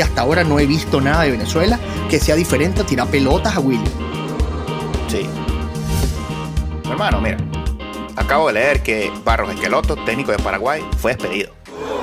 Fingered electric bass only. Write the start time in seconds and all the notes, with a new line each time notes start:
0.05 F1
0.32 F2
0.47 F2
0.59 F1
0.86 F2
1.14 F1
1.41 F2
1.68 F1
1.95 F2
2.22 F1
2.49 F2
2.64 F2
2.76 F1
3.05 F2
3.31 D#2
3.59 D#3
3.86 D#2
4.13 D#3
4.40 D#2
4.68 D#3
4.81 D#3
4.94 D#2
5.21 D#3
5.49 D#2
5.75 D#3
6.03 D#2
6.29 D#3
6.57 D#2
6.84 D#3
6.98 D#3
7.12 D#2
7.39 D#3